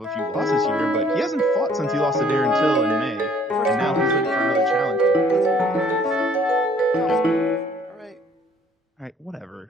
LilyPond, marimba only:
\new Staff \with { instrumentName = "Marimba" } { \time 3/4 \key cis \minor \tempo 4 = 100 r16 gis'16 cis''16 gis'16 r16 dis'16 cis''16 b'16 r16 b'16 r8 | r16 gis'16 cis''16 gis'16 r16 dis'16 cis''16 a'16 r16 a'16 r8 | cis''16 g'16 cis''16 g'16 r16 e'16 cis''16 b'16 r16 b'16 e'16 b'16 | cis''16 a'16 cis''16 a'16 r16 e'16 cis''16 b'16 r16 b'16 e'16 b'16 |
e'8 r2 r8 | }